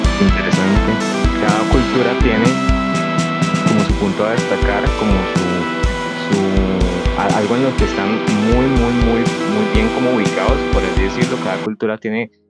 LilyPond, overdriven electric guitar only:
\new Staff \with { instrumentName = "Overdriven electric guitar" } { \time 4/4 \key e \minor \tempo 4 = 123 <e g b e'>8 <g b e'>8 <e g b e'>4. <g b e'>8 <e g b e'>8 <c g c' e'>8 | <c g c' e'>8 <g c' e'>8 <c g c' e'>4 <e g b e'>8 <g b e'>8 <e g b e'>8 <g b e'>8 | <e b e' g' b'>4 <b e' g' b'>4 <b e' g' b'>8 <e' g' b'>8 <e b e' g' b'>8 <e' g' b'>8 | <e b e' g' b'>4 <b e' g' b'>4 <b e' g' b'>8 <e' g' b'>8 <e b e' g' b'>8 <e' g' b'>8 |
<e b e' g' b'>4 <b e' g' b'>4 <b e' g' b'>8 <e' g' b'>8 <e b e' g' b'>8 <e' g' b'>8 | <e b e' g' b'>4 <b e' g' b'>4 <b e' g' b'>8 <e' g' b'>8 <e b e' g' b'>8 <e' g' b'>8 | }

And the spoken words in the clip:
Interesante. Cada cultura tiene como su punto a destacar, como su, su algo en lo que están muy, muy, muy, muy bien como ubicados, por así decirlo. Cada cultura tiene,